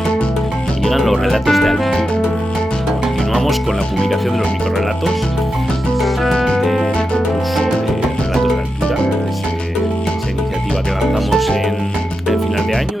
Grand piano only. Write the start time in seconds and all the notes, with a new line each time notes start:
0.05 A3 A4 A5
0.20 E3 E4 E5
0.51 C4 C5 C6
0.68 E4 E5 E6
0.83 B3 B4 B5
1.16 E4 E5 E6
1.46 B3 B4 B5
1.77 E4 E5 E6
2.08 A3 A4 A5
2.25 E3 E4 E5
2.56 A3 A4 A5
2.71 E3 E4 E5
3.03 C4 C5 C6
3.19 E4 E5 E6
3.34 B3 B4 B5
3.66 E4 E5 E6
3.98 B3 B4 B5
4.29 E4 E5 E6
4.60 A3 A4 A5
4.76 E3 E4 E5
5.07 A3 A4 A5
5.22 E3 E4 E5
5.54 C4 C5 C6
5.69 E4 E5 E6
5.86 B3 B4 B5
6.17 E4 E5 E6
6.49 B3 B4 B5
6.79 E4 E5 E6
7.10 A3 A4 A5
7.26 E3 E4 E5
7.57 A3 A4 A5
7.72 E3 E4 E5
8.03 C4 C5 C6
8.19 E4 E5 E6
8.35 B3 B4 B5
8.82 D4 D5
8.98 E3 C4 D4 E4 G4 B4 C5
9.76 G3 A3 E4
11.00 E3 B3 D4
11.32 A4 A5
11.48 G4 C5 E5 G5
12.27 G3 A3 E4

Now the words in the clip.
Y llegan los relatos de altura. Continuamos con la publicación de los microrelatos del concurso de relatos de altura, esa iniciativa que lanzamos en, final de año